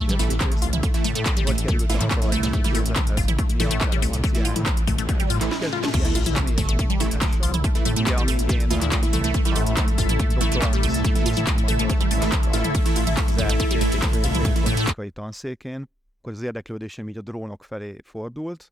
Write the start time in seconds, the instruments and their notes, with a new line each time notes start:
Already playing: synth drone A2 A3
0.09 synth arpeggio sound G3, closed hi-hat, mid tom
0.19 detuned saw bass A1, supersaw synth E3 A3 E4, synth arpeggio sound A3, open hi-hat
0.30 detuned saw bass A1, closed hi-hat
0.41 synth arpeggio sound A3, kick, clap, closed hi-hat, mid tom
0.52 closed hi-hat
0.62 detuned saw bass C2, synth arpeggio sound F4, open hi-hat
0.73 detuned saw bass C2, synth arpeggio sound E4, closed hi-hat, mid tom
0.83 synth arpeggio sound A3, kick, closed hi-hat
0.94 supersaw synth E3 A3 E4, closed hi-hat
1.04 detuned saw bass A2, synth arpeggio sound A3, mid tom, open hi-hat
1.15 detuned saw bass A2, synth arpeggio sound A3, closed hi-hat
1.26 synth arpeggio sound A3, kick, clap, closed hi-hat
1.37 synth arpeggio sound G3, closed hi-hat, mid tom
1.47 detuned saw bass A1, synth arpeggio sound A3, open hi-hat
1.58 detuned saw bass A1, closed hi-hat
1.68 synth arpeggio sound A3, kick, closed hi-hat, mid tom
1.79 closed hi-hat
1.90 detuned saw bass A1, supersaw synth E3 A3 E4, synth arpeggio sound F4, open hi-hat
2.01 detuned saw bass A2, synth arpeggio sound E4, clap, closed hi-hat, mid tom
2.11 synth arpeggio sound A3, kick, clap, closed hi-hat
2.22 supersaw synth E3 A3 E4, closed hi-hat
2.32 detuned saw bass C2, synth arpeggio sound A3, mid tom, open hi-hat
2.43 detuned saw bass C2, supersaw synth E3 A3 E4, synth arpeggio sound A3, closed hi-hat
2.53 synth arpeggio sound A3, kick, closed hi-hat, riser
2.64 supersaw synth E3 A3 E4, synth arpeggio sound G3, closed hi-hat, mid tom
2.75 detuned saw bass A1, synth arpeggio sound A3, open hi-hat
2.86 detuned saw bass A1, closed hi-hat
2.96 synth arpeggio sound A3, kick, clap, closed hi-hat, mid tom
3.07 closed hi-hat
3.17 detuned saw bass G1, synth arpeggio sound F4, kick, open hi-hat
3.28 detuned saw bass A1, synth arpeggio sound E4, closed hi-hat, mid tom
3.38 synth arpeggio sound A3, kick, closed hi-hat
3.50 closed hi-hat
3.60 detuned saw bass A1, supersaw synth E3 A3 E4, synth arpeggio sound A3, mid tom, open hi-hat
3.71 detuned saw bass A1, synth arpeggio sound A3, closed hi-hat
3.81 synth arpeggio sound A3, kick, clap, closed hi-hat
3.92 synth arpeggio sound G3, closed hi-hat, mid tom
4.02 detuned saw bass C2, synth arpeggio sound A3, open hi-hat
4.13 detuned saw bass C2, closed hi-hat
4.24 synth arpeggio sound A3, kick, closed hi-hat, mid tom
4.35 supersaw synth E3 A3 E4, closed hi-hat
4.45 detuned saw bass A2, synth arpeggio sound F4, open hi-hat
4.56 detuned saw bass A2, synth arpeggio sound E4, closed hi-hat, mid tom
4.66 synth arpeggio sound A3, kick, clap, closed hi-hat
4.77 closed hi-hat
4.87 detuned saw bass A1, synth arpeggio sound A3, kick, mid tom, open hi-hat
4.98 detuned saw bass A1, synth arpeggio sound A3, closed hi-hat
5.09 synth arpeggio sound A3, kick, closed hi-hat
5.20 synth arpeggio sound G3, closed hi-hat, mid tom
5.30 detuned saw bass A2, synth arpeggio sound F4, open hi-hat
5.41 detuned saw bass A1, supersaw synth E3 A3 E4, clap, closed hi-hat
5.51 synth arpeggio sound E4, snare
5.62 snare
5.73 synth arpeggio sound F4
5.84 synth arpeggio sound A3, snare
5.94 synth drone A2 A3, synth arpeggio sound A3, ambient pad E4, kick, closed hi-hat, mid tom, crash, sub drop
6.05 supersaw synth E3 A3 E4, ambient pad A4, closed hi-hat
6.15 detuned saw bass A1, synth arpeggio sound F4, open hi-hat
6.26 detuned saw bass A1, synth arpeggio sound E4, closed hi-hat, mid tom
6.36 synth arpeggio sound A3, kick, clap, closed hi-hat
6.47 closed hi-hat
6.53 ambient pad E5
6.58 detuned saw bass G1, synth arpeggio sound A3, kick, mid tom, open hi-hat
6.69 detuned saw bass A1, synth arpeggio sound A3, closed hi-hat
6.79 synth arpeggio sound A3, kick, closed hi-hat
6.90 synth arpeggio sound G3, closed hi-hat, mid tom
7.00 detuned saw bass A1, supersaw synth E3 A3 E4, synth arpeggio sound A3, open hi-hat
7.11 detuned saw bass A1, closed hi-hat
7.21 synth arpeggio sound A3, kick, clap, closed hi-hat, mid tom
7.33 closed hi-hat
7.43 detuned saw bass C2, synth arpeggio sound F4, open hi-hat
7.54 detuned saw bass C2, synth arpeggio sound E4, closed hi-hat, mid tom
7.64 synth arpeggio sound A3, kick, closed hi-hat
7.75 supersaw synth E3 A3 E4, closed hi-hat
7.85 detuned saw bass A2, synth arpeggio sound A3, mid tom, open hi-hat
7.96 detuned saw bass A2, synth arpeggio sound A3, closed hi-hat
8.07 synth arpeggio sound A3, kick, clap, closed hi-hat
8.18 synth arpeggio sound G3, closed hi-hat, mid tom
8.28 detuned saw bass A1, synth arpeggio sound A3, open hi-hat
8.39 detuned saw bass A1, closed hi-hat
8.49 synth arpeggio sound A3, kick, closed hi-hat, mid tom
8.60 closed hi-hat
8.70 detuned saw bass D2, supersaw synth E3 A3 E4, synth arpeggio sound F4, open hi-hat
8.81 detuned saw bass D2, synth arpeggio sound E4, clap, closed hi-hat, mid tom
8.92 synth arpeggio sound A3, kick, clap, closed hi-hat
9.03 supersaw synth E3 A3 E4, closed hi-hat
9.13 detuned saw bass C2, synth arpeggio sound A3, mid tom, open hi-hat
9.24 detuned saw bass C2, supersaw synth E3 A3 E4, synth arpeggio sound A3, closed hi-hat
9.34 synth arpeggio sound A3, kick, closed hi-hat
9.45 supersaw synth E3 A3 E4, synth arpeggio sound G3, closed hi-hat, mid tom
9.56 detuned saw bass A1, synth arpeggio sound A3, open hi-hat
9.67 detuned saw bass A1, closed hi-hat
9.77 synth arpeggio sound A3, kick, clap, closed hi-hat, mid tom
9.88 closed hi-hat
9.98 detuned saw bass G1, synth arpeggio sound F4, kick, open hi-hat
10.09 detuned saw bass A1, synth arpeggio sound E4, closed hi-hat, mid tom
10.19 synth arpeggio sound A3, kick, closed hi-hat
10.30 closed hi-hat
10.41 detuned saw bass A1, supersaw synth E3 A3 E4, synth arpeggio sound A3, mid tom, open hi-hat
10.52 detuned saw bass A1, synth arpeggio sound A3, closed hi-hat
10.62 synth arpeggio sound A3, kick, clap, closed hi-hat
10.73 synth arpeggio sound G3, closed hi-hat, mid tom
10.83 detuned saw bass C2, synth arpeggio sound A3, open hi-hat
10.94 detuned saw bass C2, closed hi-hat
11.04 synth arpeggio sound A3, kick, closed hi-hat, mid tom
11.15 supersaw synth E3 A3 E4, closed hi-hat
11.26 detuned saw bass A2, synth arpeggio sound F4, open hi-hat
11.37 detuned saw bass A2, synth arpeggio sound E4, closed hi-hat, mid tom
11.47 synth arpeggio sound A3, kick, clap, closed hi-hat
11.58 closed hi-hat
11.68 detuned saw bass A1, synth arpeggio sound A3, mid tom, open hi-hat
11.79 detuned saw bass A1, synth arpeggio sound A3, closed hi-hat
11.90 synth arpeggio sound A3, kick, closed hi-hat
12.01 synth arpeggio sound G3, closed hi-hat, mid tom
12.11 detuned saw bass A1, synth arpeggio sound A3, open hi-hat
12.22 detuned saw bass A1, supersaw synth E3 A3 E4, clap, closed hi-hat
12.32 synth arpeggio sound A3, kick, clap, closed hi-hat, mid tom
12.43 closed hi-hat
12.53 detuned saw bass A1, supersaw synth E3 A3 E4, synth arpeggio sound F4, open hi-hat
12.64 detuned saw bass A2, synth arpeggio sound E4, closed hi-hat, mid tom
12.75 synth arpeggio sound A3, kick, closed hi-hat, mid tom, ride
12.86 supersaw synth E3 A3 E4, closed hi-hat, ride
12.96 detuned saw bass A1, synth arpeggio sound F4, open hi-hat, ride
13.07 detuned saw bass A1, synth arpeggio sound E4, closed hi-hat, mid tom, ride
13.17 synth arpeggio sound A3, kick, clap, closed hi-hat, ride
13.28 closed hi-hat, ride
13.38 detuned saw bass G1, synth arpeggio sound A3, kick, mid tom, open hi-hat, ride
13.49 detuned saw bass A1, synth arpeggio sound A3, closed hi-hat, ride
13.60 synth arpeggio sound A3, kick, closed hi-hat, ride
13.71 synth arpeggio sound G3, closed hi-hat, mid tom, ride
13.81 detuned saw bass A1, supersaw synth E3 A3 E4, synth arpeggio sound A3, open hi-hat, ride
13.92 detuned saw bass A1, closed hi-hat, ride
14.02 synth arpeggio sound A3, kick, clap, closed hi-hat, mid tom, ride
14.13 closed hi-hat, ride
14.24 detuned saw bass C2, synth arpeggio sound F4, open hi-hat, ride
14.35 detuned saw bass C2, synth arpeggio sound E4, closed hi-hat, mid tom, ride
14.45 synth arpeggio sound A3, kick, closed hi-hat, ride
14.56 supersaw synth E3 A3 E4, closed hi-hat, ride
14.66 detuned saw bass A2, synth arpeggio sound A3, mid tom, open hi-hat, ride
14.77 detuned saw bass A2, synth arpeggio sound A3, closed hi-hat, ride
14.87 synth arpeggio sound A3, kick, clap, closed hi-hat, ride